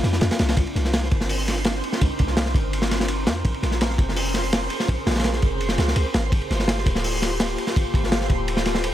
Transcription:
Already playing: C4 D4 E4 F4
0.03 F2, snare, ride
0.13 snare
0.21 F2, snare, ride
0.31 snare, ride
0.39 C2, snare, ride
0.49 snare, ride
0.57 C2 D#4 A#4 C5 C6, kick, ride
0.67 ride
0.75 C2, snare, ride
0.85 snare
0.93 snare, ride
1.04 snare
1.11 G1, kick, ride
1.21 snare
1.29 open hi-hat
1.48 snare, ride
1.64 snare, ride
1.84 ride
1.92 snare
2.01 C2, kick, ride
2.19 C2, kick, ride
2.27 snare
2.37 snare, ride
2.45 snare
2.54 G1, kick, ride
2.73 ride
2.82 snare
2.91 snare, ride
3.00 snare
3.08 ride
3.27 F2, snare, ride
3.45 A#1 C#4 G#4, kick, ride
3.54 ride
3.62 A#1, snare, ride
3.71 snare
3.81 snare, ride
3.90 snare
3.98 F1, kick, ride
4.09 snare
4.16 open hi-hat
4.34 snare, ride
4.53 snare, ride
4.70 ride
4.80 snare
4.88 A#1, kick, ride
5.06 A#1, snare, ride
5.11 snare, ride
5.16 snare, ride
5.19 snare, ride
5.24 snare, ride
5.33 snare
5.42 F1, kick, ride
5.60 ride
5.69 snare
5.78 C#2, snare, ride
5.88 snare
5.96 C#2, ride
6.14 G#1, snare, ride
6.32 G1 A#3 F4 G4 A4, kick, ride
6.42 ride
6.50 G1, snare, ride
6.59 snare
6.68 snare, ride
6.78 snare
6.86 D1, kick, ride
6.95 snare
7.04 open hi-hat
7.22 snare, ride
7.40 snare, ride
7.58 ride
7.67 snare
7.76 G1, kick, ride
7.94 G1, kick, ride
8.04 snare
8.12 snare, ride
8.21 snare
8.30 D1, kick, ride
8.48 ride
8.57 snare
8.65 snare, ride
8.75 snare
8.84 ride

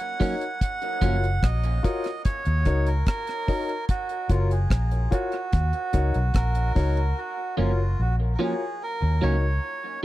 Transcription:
Already playing: F#5
0.20 F#3 A#3 C#4 D#4 F#4 A#4 C#5, kick, open hi-hat
0.41 closed hi-hat
0.61 F#5, kick, closed hi-hat
0.82 closed hi-hat
1.01 F#1 F3 A#3 C#4 F4 F#4 A#4 C#5, kick, closed hi-hat
1.24 closed hi-hat
1.43 A#1 D#5, kick, cross-stick, closed hi-hat
1.64 A#4 C#5, closed hi-hat
1.83 F4 F#4 A#4 C#5 D#5, kick, closed hi-hat
2.04 cross-stick, closed hi-hat
2.25 C#5, kick, closed hi-hat
2.45 D#2, closed hi-hat
2.65 C#2 D#4 F#4 A#4 C#5, kick, closed hi-hat
2.86 A#4, closed hi-hat
3.06 A#4, kick, cross-stick, closed hi-hat
3.27 cross-stick, closed hi-hat
3.47 D#4 F#4 A#4 C#5, kick, open hi-hat
3.69 closed hi-hat
3.89 F#4, kick, closed hi-hat
4.09 closed hi-hat
4.29 F#1 F4 F#4 A#4 C#5, kick, closed hi-hat
4.51 G#4, closed hi-hat
4.70 A#1, kick, cross-stick, closed hi-hat
4.91 A#4 C#5, closed hi-hat
5.11 F4 F#4 A#4 C#5, kick, closed hi-hat
5.32 closed hi-hat
5.53 D#2, kick, closed hi-hat
5.73 closed hi-hat
5.93 C#2 D#4 F#4 A#4 C#5, kick, closed hi-hat
6.14 B1, closed hi-hat
6.34 A#1 A#4, kick, cross-stick, closed hi-hat
6.55 closed hi-hat
6.75 C#2 D#4 F#4 A#4 C#5, kick, open hi-hat
6.97 closed hi-hat
7.18 F#4
7.57 F#1 F3 A#3 C#4 F4 F#4 A#4 C#5
8.00 A#1 F#4
8.19 A#4 C#5
8.34 A#4
8.39 F3 A#3 C#4 F4 F#4 G#4 A#4 C#5
8.83 A#4
9.02 D#2
9.21 C#2 F#3 A#3 C#4 D#4 F#4 A#4 C#5

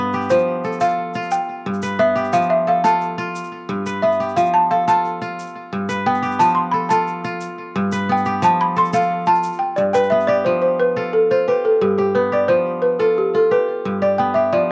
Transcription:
Already playing: G2 B3 F4 A4 B4
0.13 G4, shaker
0.22 shaker
0.30 F3 C5, shaker
0.38 shaker
0.64 A4, shaker
0.72 shaker
0.81 F4 A4 F5, shaker
1.14 F4, shaker
1.22 shaker
1.31 G5, shaker
1.66 G2
1.74 shaker
1.82 B4, shaker
1.99 B3 E5, shaker
2.16 G4, shaker
2.24 shaker
2.33 F3 F5, shaker
2.42 shaker
2.50 E5
2.67 A4 F5
2.84 F4 A4 A5, shaker
3.01 shaker
3.18 F4, shaker
3.35 shaker
3.44 shaker
3.69 G2
3.86 B4, shaker
4.02 B3 E5
4.12 shaker
4.20 G4, shaker
4.29 shaker
4.36 F3 F5, shaker
4.46 shaker
4.54 A5
4.71 A4 F5
4.88 F4 A4 A5, shaker
5.05 shaker
5.22 F4, shaker
5.39 shaker
5.47 shaker
5.73 G2
5.89 B4, shaker
6.06 B3 G5
6.14 shaker
6.23 G4, shaker
6.32 shaker
6.39 F3 A5, shaker
6.55 C6
6.71 A4 B5
6.89 F4 A4 A5, shaker
7.07 shaker
7.24 F4, shaker
7.41 shaker
7.76 G2
7.92 B4, shaker
8.09 B3 G5
8.17 shaker
8.25 G4, shaker
8.42 F3 A5, shaker
8.61 B5
8.76 A4 C6, shaker
8.85 shaker
8.93 F4 A4 F5, shaker
9.02 shaker
9.26 F4 A5, shaker
9.35 shaker
9.43 shaker
9.52 shaker
9.59 G5
9.76 G2 D5, shaker
9.93 B4 G5, shaker
10.03 shaker
10.10 B3 E5
10.20 shaker
10.27 G4 D5
10.45 F3 C5
10.62 C5
10.80 B4
10.96 F4 A4
11.13 A4
11.31 F4 C5
11.48 G4 B4
11.65 A4
11.81 G2 G4
11.98 G4
12.15 B3 B4
12.32 G4 D5
12.48 F3 C5
12.82 B4
12.99 F4 A4
13.18 G4
13.35 F4 A4
13.51 G4 B4
13.85 G2
14.02 G4 D5
14.18 B3 G5
14.34 G4 E5
14.53 F3 D5

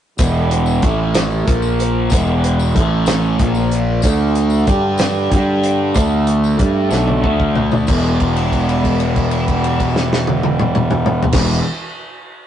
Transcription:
0.18 E1 E2 B2 E3 G3 B3 G4 B4, kick, closed hi-hat, tambourine
0.34 tambourine
0.51 closed hi-hat
0.66 tambourine
0.82 A1 A2 E3 A3 E4 A4, kick, closed hi-hat, tambourine
1.14 snare, closed hi-hat, tambourine
1.31 tambourine
1.45 A#1 A#2 F3 A#3 F4 A#4, kick, closed hi-hat
1.62 tambourine
1.79 closed hi-hat, tambourine
2.09 E1 E2 B2 E3 G3 B3 G4 B4, kick, closed hi-hat, tambourine
2.27 tambourine
2.44 closed hi-hat
2.59 tambourine
2.73 A1 A2 E3 A3 E4 A4, kick, closed hi-hat
3.06 snare, closed hi-hat, tambourine
3.22 tambourine
3.39 A#1 A#2 F3 A#3 F4 A#4, kick, closed hi-hat
3.55 tambourine
3.71 closed hi-hat, tambourine
4.02 D2 D3 A3 D4 A4, kick, closed hi-hat, tambourine
4.35 closed hi-hat
4.50 tambourine
4.66 G2 D3 G3 D4 G4 G5, kick, closed hi-hat, tambourine
4.98 snare, closed hi-hat, tambourine
5.14 tambourine
5.31 G2 G3 D4 G4, kick, closed hi-hat
5.63 closed hi-hat, tambourine
5.94 D2 D3 A3 D4 A4, kick, closed hi-hat, tambourine
6.27 closed hi-hat
6.44 tambourine
6.58 G2 G3 D4 G4, kick, closed hi-hat
6.89 B1 B2 F#3 B3, snare, tambourine
7.07 high tom
7.22 D2 D3 A3 D4, kick
7.40 kick
7.55 floor tom
7.71 floor tom, tambourine
7.86 E1 E2 B2 E3 G3 B3 G4 B4, kick, crash, tambourine
8.20 kick, crash
8.36 crash
8.52 kick, crash
8.69 crash
8.84 kick, crash
9.00 crash
9.16 kick, crash
9.31 crash
9.48 kick, crash
9.64 crash
9.80 kick, crash
9.96 snare
10.13 snare
10.27 high tom
10.43 high tom
10.60 mid tom
10.75 mid tom
10.91 mid tom
11.06 mid tom
11.23 floor tom
11.30 E1 E2 B2 E3 G3 B3 G4 B4, kick, snare, crash
11.36 E3

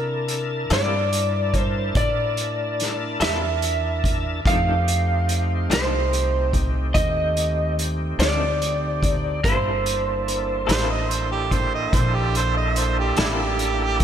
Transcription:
Already playing: C3 D4 E4 A#4 A5
0.28 closed hi-hat
0.70 G2 C3 A#3 E4 A4 D5, snare, closed hi-hat
1.13 closed hi-hat
1.54 kick, closed hi-hat
1.60 C5
1.95 A2 D5, kick, closed hi-hat
2.37 closed hi-hat
2.80 snare, closed hi-hat
3.20 E2 C3 A#3 E4 A4 E5, snare, closed hi-hat
3.62 closed hi-hat
4.04 kick, closed hi-hat
4.45 F2 D#3 A3 C4 D4 D#4 G4 F5, kick, closed hi-hat
4.88 closed hi-hat
5.29 closed hi-hat
5.70 C2 F2 D#3 A3 D4 C5, snare, closed hi-hat
6.13 closed hi-hat
6.53 kick, closed hi-hat
6.94 D#2 D#5, kick, closed hi-hat
7.37 closed hi-hat
7.79 closed hi-hat
8.19 D2 F2 D#3 A3 D4 D5, snare, closed hi-hat
8.62 closed hi-hat
9.03 kick, closed hi-hat
9.43 G1 C3 A#3 D4 E4 A4 C5, kick, closed hi-hat
9.86 closed hi-hat
10.28 closed hi-hat
10.67 A1 C3 A#3 E4 A4 C5, closed hi-hat
10.71 snare
10.89 D#5
11.10 C5, closed hi-hat
11.32 G4
11.51 C5, kick, closed hi-hat
11.74 D#5
11.93 A#1 C5, kick, closed hi-hat
12.16 G4
12.35 C5, closed hi-hat
12.57 D#5
12.76 C5, closed hi-hat
12.99 G4
13.17 A1 C3 A#3 D4 E4 G4 A4, snare, closed hi-hat
13.59 closed hi-hat
14.00 kick, closed hi-hat

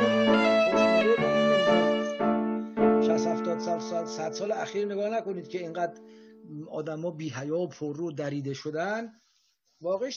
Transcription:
Already playing: A2
0.02 D5
0.27 A3 C#4 E4 A4
0.34 F5
0.44 E5
0.71 A3 C#4 E4 A4
0.77 E5
1.01 C#5
1.17 D2 D5
1.66 A3 D4 F4 A4
2.19 A3 D4 F4 A4
2.77 A3 D4 F4
2.83 A4

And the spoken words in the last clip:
و این پست مدرن و این نمی‌دونم 60 70 سال 100 سال اخیر نگاه نکنید که اینقدر آدما بی حیا و پررو دریده شدن. واقعش